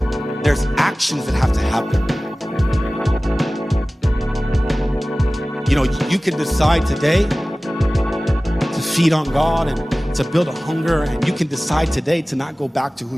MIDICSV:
0, 0, Header, 1, 4, 480
1, 0, Start_track
1, 0, Tempo, 652174
1, 1052, Time_signature, 4, 2, 24, 8
1, 8807, End_track
2, 0, Start_track
2, 0, Title_t, "Tonewheel organ"
2, 0, Program_c, 0, 16
2, 0, Note_on_c, 0, 50, 96
2, 0, Note_on_c, 0, 57, 83
2, 0, Note_on_c, 0, 59, 81
2, 0, Note_on_c, 0, 66, 99
2, 683, Note_off_c, 0, 50, 0
2, 686, Note_off_c, 0, 57, 0
2, 689, Note_off_c, 0, 59, 0
2, 693, Note_off_c, 0, 66, 0
2, 801, Note_on_c, 0, 50, 73
2, 807, Note_on_c, 0, 57, 72
2, 814, Note_on_c, 0, 59, 66
2, 821, Note_on_c, 0, 66, 85
2, 1030, Note_off_c, 0, 50, 0
2, 1033, Note_off_c, 0, 57, 0
2, 1036, Note_off_c, 0, 59, 0
2, 1039, Note_off_c, 0, 66, 0
2, 1043, Note_on_c, 0, 52, 87
2, 1050, Note_on_c, 0, 57, 87
2, 1057, Note_on_c, 0, 61, 88
2, 1064, Note_on_c, 0, 66, 93
2, 1716, Note_off_c, 0, 52, 0
2, 1720, Note_off_c, 0, 57, 0
2, 1723, Note_off_c, 0, 61, 0
2, 1726, Note_off_c, 0, 66, 0
2, 1770, Note_on_c, 0, 52, 91
2, 1776, Note_on_c, 0, 57, 83
2, 1784, Note_on_c, 0, 61, 86
2, 1790, Note_on_c, 0, 66, 116
2, 2331, Note_off_c, 0, 52, 0
2, 2334, Note_off_c, 0, 57, 0
2, 2337, Note_off_c, 0, 61, 0
2, 2341, Note_off_c, 0, 66, 0
2, 2374, Note_on_c, 0, 52, 102
2, 2381, Note_on_c, 0, 57, 76
2, 2387, Note_on_c, 0, 61, 81
2, 2394, Note_on_c, 0, 66, 106
2, 2817, Note_off_c, 0, 52, 0
2, 2820, Note_off_c, 0, 57, 0
2, 2824, Note_off_c, 0, 61, 0
2, 2827, Note_off_c, 0, 66, 0
2, 2959, Note_on_c, 0, 50, 98
2, 2966, Note_on_c, 0, 57, 86
2, 2972, Note_on_c, 0, 59, 80
2, 2978, Note_on_c, 0, 66, 99
2, 4522, Note_off_c, 0, 50, 0
2, 4525, Note_off_c, 0, 57, 0
2, 4528, Note_off_c, 0, 59, 0
2, 4532, Note_off_c, 0, 66, 0
2, 4642, Note_on_c, 0, 50, 72
2, 4648, Note_on_c, 0, 57, 72
2, 4655, Note_on_c, 0, 59, 67
2, 4662, Note_on_c, 0, 66, 84
2, 4870, Note_off_c, 0, 50, 0
2, 4873, Note_off_c, 0, 57, 0
2, 4877, Note_off_c, 0, 59, 0
2, 4880, Note_off_c, 0, 66, 0
2, 4881, Note_on_c, 0, 52, 84
2, 4888, Note_on_c, 0, 57, 86
2, 4895, Note_on_c, 0, 61, 89
2, 4901, Note_on_c, 0, 66, 97
2, 5555, Note_off_c, 0, 52, 0
2, 5559, Note_off_c, 0, 57, 0
2, 5562, Note_off_c, 0, 61, 0
2, 5565, Note_off_c, 0, 66, 0
2, 5612, Note_on_c, 0, 52, 91
2, 5619, Note_on_c, 0, 57, 84
2, 5626, Note_on_c, 0, 61, 86
2, 5633, Note_on_c, 0, 66, 115
2, 6172, Note_off_c, 0, 52, 0
2, 6175, Note_off_c, 0, 57, 0
2, 6179, Note_off_c, 0, 61, 0
2, 6182, Note_off_c, 0, 66, 0
2, 6214, Note_on_c, 0, 52, 100
2, 6221, Note_on_c, 0, 57, 76
2, 6227, Note_on_c, 0, 61, 83
2, 6233, Note_on_c, 0, 66, 108
2, 6657, Note_off_c, 0, 52, 0
2, 6661, Note_off_c, 0, 57, 0
2, 6664, Note_off_c, 0, 61, 0
2, 6667, Note_off_c, 0, 66, 0
2, 6800, Note_on_c, 0, 50, 97
2, 6807, Note_on_c, 0, 57, 83
2, 6814, Note_on_c, 0, 59, 82
2, 6821, Note_on_c, 0, 66, 98
2, 8363, Note_off_c, 0, 50, 0
2, 8366, Note_off_c, 0, 57, 0
2, 8369, Note_off_c, 0, 59, 0
2, 8373, Note_off_c, 0, 66, 0
2, 8481, Note_on_c, 0, 50, 74
2, 8487, Note_on_c, 0, 57, 72
2, 8494, Note_on_c, 0, 59, 68
2, 8501, Note_on_c, 0, 66, 81
2, 8710, Note_off_c, 0, 50, 0
2, 8713, Note_off_c, 0, 57, 0
2, 8716, Note_off_c, 0, 59, 0
2, 8720, Note_off_c, 0, 66, 0
2, 8722, Note_on_c, 0, 52, 86
2, 8729, Note_on_c, 0, 57, 88
2, 8735, Note_on_c, 0, 61, 87
2, 8742, Note_on_c, 0, 66, 99
2, 8807, Note_off_c, 0, 52, 0
2, 8807, Note_off_c, 0, 57, 0
2, 8807, Note_off_c, 0, 61, 0
2, 8807, Note_off_c, 0, 66, 0
2, 8807, End_track
3, 0, Start_track
3, 0, Title_t, "Sub bass"
3, 0, Program_c, 1, 38
3, 338, Note_on_c, 1, 30, 85
3, 537, Note_off_c, 1, 30, 0
3, 949, Note_on_c, 1, 35, 88
3, 1055, Note_on_c, 1, 37, 104
3, 1066, Note_off_c, 1, 35, 0
3, 1255, Note_off_c, 1, 37, 0
3, 2388, Note_on_c, 1, 33, 90
3, 2477, Note_off_c, 1, 33, 0
3, 2974, Note_on_c, 1, 26, 100
3, 3375, Note_off_c, 1, 26, 0
3, 3455, Note_on_c, 1, 30, 107
3, 3655, Note_off_c, 1, 30, 0
3, 4177, Note_on_c, 1, 30, 86
3, 4376, Note_off_c, 1, 30, 0
3, 4788, Note_on_c, 1, 35, 89
3, 4894, Note_on_c, 1, 37, 110
3, 4905, Note_off_c, 1, 35, 0
3, 5094, Note_off_c, 1, 37, 0
3, 6228, Note_on_c, 1, 33, 91
3, 6317, Note_off_c, 1, 33, 0
3, 6816, Note_on_c, 1, 26, 104
3, 7216, Note_off_c, 1, 26, 0
3, 7297, Note_on_c, 1, 30, 103
3, 7496, Note_off_c, 1, 30, 0
3, 8015, Note_on_c, 1, 30, 83
3, 8215, Note_off_c, 1, 30, 0
3, 8628, Note_on_c, 1, 35, 89
3, 8736, Note_on_c, 1, 37, 107
3, 8747, Note_off_c, 1, 35, 0
3, 8807, Note_off_c, 1, 37, 0
3, 8807, End_track
4, 0, Start_track
4, 0, Title_t, "Drums"
4, 91, Note_on_c, 9, 42, 95
4, 165, Note_off_c, 9, 42, 0
4, 328, Note_on_c, 9, 42, 80
4, 337, Note_on_c, 9, 36, 91
4, 401, Note_off_c, 9, 42, 0
4, 410, Note_off_c, 9, 36, 0
4, 461, Note_on_c, 9, 42, 53
4, 534, Note_off_c, 9, 42, 0
4, 576, Note_on_c, 9, 42, 96
4, 582, Note_on_c, 9, 38, 120
4, 650, Note_off_c, 9, 42, 0
4, 656, Note_off_c, 9, 38, 0
4, 698, Note_on_c, 9, 42, 35
4, 772, Note_off_c, 9, 42, 0
4, 807, Note_on_c, 9, 42, 71
4, 881, Note_off_c, 9, 42, 0
4, 943, Note_on_c, 9, 42, 61
4, 1017, Note_off_c, 9, 42, 0
4, 1049, Note_on_c, 9, 42, 94
4, 1053, Note_on_c, 9, 36, 115
4, 1123, Note_off_c, 9, 42, 0
4, 1127, Note_off_c, 9, 36, 0
4, 1177, Note_on_c, 9, 42, 35
4, 1251, Note_off_c, 9, 42, 0
4, 1283, Note_on_c, 9, 42, 66
4, 1357, Note_off_c, 9, 42, 0
4, 1420, Note_on_c, 9, 36, 89
4, 1427, Note_on_c, 9, 42, 59
4, 1493, Note_off_c, 9, 36, 0
4, 1500, Note_off_c, 9, 42, 0
4, 1537, Note_on_c, 9, 42, 95
4, 1540, Note_on_c, 9, 38, 119
4, 1610, Note_off_c, 9, 42, 0
4, 1614, Note_off_c, 9, 38, 0
4, 1771, Note_on_c, 9, 42, 80
4, 1845, Note_off_c, 9, 42, 0
4, 1904, Note_on_c, 9, 36, 94
4, 1906, Note_on_c, 9, 42, 53
4, 1978, Note_off_c, 9, 36, 0
4, 1979, Note_off_c, 9, 42, 0
4, 2008, Note_on_c, 9, 36, 88
4, 2010, Note_on_c, 9, 42, 96
4, 2081, Note_off_c, 9, 36, 0
4, 2084, Note_off_c, 9, 42, 0
4, 2248, Note_on_c, 9, 42, 81
4, 2257, Note_on_c, 9, 36, 93
4, 2322, Note_off_c, 9, 42, 0
4, 2330, Note_off_c, 9, 36, 0
4, 2380, Note_on_c, 9, 42, 56
4, 2454, Note_off_c, 9, 42, 0
4, 2496, Note_on_c, 9, 42, 93
4, 2502, Note_on_c, 9, 38, 121
4, 2570, Note_off_c, 9, 42, 0
4, 2576, Note_off_c, 9, 38, 0
4, 2617, Note_on_c, 9, 42, 34
4, 2690, Note_off_c, 9, 42, 0
4, 2726, Note_on_c, 9, 42, 73
4, 2734, Note_on_c, 9, 36, 91
4, 2799, Note_off_c, 9, 42, 0
4, 2807, Note_off_c, 9, 36, 0
4, 2862, Note_on_c, 9, 42, 61
4, 2936, Note_off_c, 9, 42, 0
4, 2968, Note_on_c, 9, 42, 94
4, 2972, Note_on_c, 9, 36, 115
4, 3041, Note_off_c, 9, 42, 0
4, 3046, Note_off_c, 9, 36, 0
4, 3097, Note_on_c, 9, 42, 35
4, 3171, Note_off_c, 9, 42, 0
4, 3203, Note_on_c, 9, 42, 65
4, 3277, Note_off_c, 9, 42, 0
4, 3339, Note_on_c, 9, 36, 82
4, 3346, Note_on_c, 9, 42, 58
4, 3413, Note_off_c, 9, 36, 0
4, 3419, Note_off_c, 9, 42, 0
4, 3456, Note_on_c, 9, 42, 100
4, 3459, Note_on_c, 9, 38, 125
4, 3530, Note_off_c, 9, 42, 0
4, 3533, Note_off_c, 9, 38, 0
4, 3692, Note_on_c, 9, 42, 79
4, 3765, Note_off_c, 9, 42, 0
4, 3824, Note_on_c, 9, 36, 95
4, 3826, Note_on_c, 9, 42, 56
4, 3897, Note_off_c, 9, 36, 0
4, 3900, Note_off_c, 9, 42, 0
4, 3930, Note_on_c, 9, 42, 93
4, 4004, Note_off_c, 9, 42, 0
4, 4166, Note_on_c, 9, 42, 82
4, 4176, Note_on_c, 9, 36, 90
4, 4240, Note_off_c, 9, 42, 0
4, 4250, Note_off_c, 9, 36, 0
4, 4299, Note_on_c, 9, 42, 56
4, 4373, Note_off_c, 9, 42, 0
4, 4415, Note_on_c, 9, 42, 97
4, 4421, Note_on_c, 9, 38, 124
4, 4488, Note_off_c, 9, 42, 0
4, 4495, Note_off_c, 9, 38, 0
4, 4537, Note_on_c, 9, 42, 34
4, 4610, Note_off_c, 9, 42, 0
4, 4646, Note_on_c, 9, 42, 71
4, 4720, Note_off_c, 9, 42, 0
4, 4782, Note_on_c, 9, 42, 61
4, 4856, Note_off_c, 9, 42, 0
4, 4888, Note_on_c, 9, 42, 92
4, 4892, Note_on_c, 9, 36, 117
4, 4962, Note_off_c, 9, 42, 0
4, 4965, Note_off_c, 9, 36, 0
4, 5017, Note_on_c, 9, 42, 36
4, 5090, Note_off_c, 9, 42, 0
4, 5124, Note_on_c, 9, 42, 64
4, 5197, Note_off_c, 9, 42, 0
4, 5260, Note_on_c, 9, 36, 85
4, 5267, Note_on_c, 9, 42, 57
4, 5333, Note_off_c, 9, 36, 0
4, 5341, Note_off_c, 9, 42, 0
4, 5378, Note_on_c, 9, 42, 99
4, 5381, Note_on_c, 9, 38, 123
4, 5451, Note_off_c, 9, 42, 0
4, 5454, Note_off_c, 9, 38, 0
4, 5612, Note_on_c, 9, 42, 80
4, 5686, Note_off_c, 9, 42, 0
4, 5744, Note_on_c, 9, 36, 93
4, 5748, Note_on_c, 9, 42, 53
4, 5818, Note_off_c, 9, 36, 0
4, 5821, Note_off_c, 9, 42, 0
4, 5848, Note_on_c, 9, 36, 88
4, 5852, Note_on_c, 9, 42, 97
4, 5922, Note_off_c, 9, 36, 0
4, 5925, Note_off_c, 9, 42, 0
4, 5979, Note_on_c, 9, 42, 35
4, 6053, Note_off_c, 9, 42, 0
4, 6088, Note_on_c, 9, 42, 79
4, 6097, Note_on_c, 9, 36, 94
4, 6161, Note_off_c, 9, 42, 0
4, 6170, Note_off_c, 9, 36, 0
4, 6221, Note_on_c, 9, 42, 57
4, 6295, Note_off_c, 9, 42, 0
4, 6336, Note_on_c, 9, 42, 96
4, 6342, Note_on_c, 9, 38, 122
4, 6410, Note_off_c, 9, 42, 0
4, 6416, Note_off_c, 9, 38, 0
4, 6458, Note_on_c, 9, 42, 34
4, 6531, Note_off_c, 9, 42, 0
4, 6567, Note_on_c, 9, 42, 72
4, 6641, Note_off_c, 9, 42, 0
4, 6703, Note_on_c, 9, 42, 62
4, 6777, Note_off_c, 9, 42, 0
4, 6808, Note_on_c, 9, 42, 93
4, 6881, Note_off_c, 9, 42, 0
4, 6937, Note_on_c, 9, 42, 37
4, 7010, Note_off_c, 9, 42, 0
4, 7043, Note_on_c, 9, 42, 64
4, 7117, Note_off_c, 9, 42, 0
4, 7186, Note_on_c, 9, 42, 57
4, 7260, Note_off_c, 9, 42, 0
4, 7296, Note_on_c, 9, 42, 96
4, 7299, Note_on_c, 9, 38, 121
4, 7369, Note_off_c, 9, 42, 0
4, 7373, Note_off_c, 9, 38, 0
4, 7531, Note_on_c, 9, 42, 78
4, 7604, Note_off_c, 9, 42, 0
4, 7666, Note_on_c, 9, 42, 53
4, 7740, Note_off_c, 9, 42, 0
4, 7771, Note_on_c, 9, 42, 95
4, 7845, Note_off_c, 9, 42, 0
4, 8007, Note_on_c, 9, 42, 79
4, 8081, Note_off_c, 9, 42, 0
4, 8141, Note_on_c, 9, 42, 55
4, 8214, Note_off_c, 9, 42, 0
4, 8257, Note_on_c, 9, 42, 93
4, 8263, Note_on_c, 9, 38, 125
4, 8330, Note_off_c, 9, 42, 0
4, 8337, Note_off_c, 9, 38, 0
4, 8378, Note_on_c, 9, 42, 35
4, 8452, Note_off_c, 9, 42, 0
4, 8487, Note_on_c, 9, 42, 72
4, 8561, Note_off_c, 9, 42, 0
4, 8623, Note_on_c, 9, 42, 60
4, 8697, Note_off_c, 9, 42, 0
4, 8729, Note_on_c, 9, 42, 94
4, 8803, Note_off_c, 9, 42, 0
4, 8807, End_track
0, 0, End_of_file